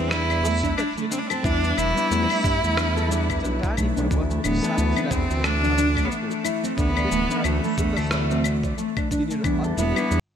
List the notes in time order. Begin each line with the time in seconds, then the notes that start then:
Already playing: E2 G3 B3 C4 D4 E4 B4
0.11 D4 E4, cross-stick, cabasa
0.30 D5, cabasa, claves
0.45 A3, cabasa
0.63 D4, kick, cabasa
0.77 D4, cabasa, claves
0.97 A3, cabasa
1.11 C4 D4, cabasa
1.19 D4
1.27 C4 A4, cabasa, claves
1.43 E2 G3 B3 D4 E4, kick, cabasa
1.63 B3, cabasa
1.77 E1 D4 E4, cabasa, claves
1.94 G3 B3 D4 E4 D5, cabasa
2.11 E2 A3, cabasa
2.30 D4, cabasa, claves
2.44 G2 D4, kick, cabasa
2.63 E2 A3, cabasa
2.77 D4, cross-stick, cabasa, claves
2.96 A4, cabasa
3.09 G3 B3 D4 E4, cabasa
3.13 E4
3.30 B3, kick, cabasa, claves
3.44 B1 D4, cabasa
3.63 D5, kick, cabasa
3.77 B1 A3, kick, cabasa, claves
3.96 B1 D4, cabasa
4.09 D2 E3 A3 D4 E4, kick, cabasa
4.30 A3, cabasa
4.44 D1 B3 D4, cabasa, claves
4.61 E3 A3 D4 A4, cabasa
4.65 E4
4.77 D2 E4, cabasa
4.96 C4, cabasa, claves
5.10 E2 C4 D4, kick, cabasa
5.30 D2 D5, cabasa
5.44 A3 D4, cross-stick, cabasa, claves
5.63 D4, cabasa
5.77 D4, cabasa
5.97 A3, kick, cabasa, claves
6.05 B3
6.11 A3 D4, cabasa
6.30 A4, cabasa
6.44 E4, cabasa, claves
6.63 C4, cabasa
6.77 D2 E3 A3 B3 D4 E4, kick, cabasa
6.97 D5, cabasa, claves
7.11 D1 A3, cabasa
7.28 E3 A3 D4, cabasa
7.32 E4
7.44 D2 A3 D4, cabasa, claves
7.64 A3, cabasa
7.78 E2 D4, kick, cabasa
7.97 D2 A4, cabasa, claves
8.11 E4, cross-stick, cabasa
8.30 C4, cabasa
8.44 D4, cabasa, claves
8.63 D5, kick, cabasa
8.78 A3, cabasa
8.97 D4, kick, cabasa, claves
9.11 D4, kick, cabasa
9.30 A3, cabasa
9.43 E2 G3 B3 D4 E4, kick, cabasa, claves
9.64 A4, cabasa
9.77 E1 B3 E4, cabasa
9.94 G3 B3 D4 B4, cabasa, claves
9.98 E4
10.11 E2 D4, cabasa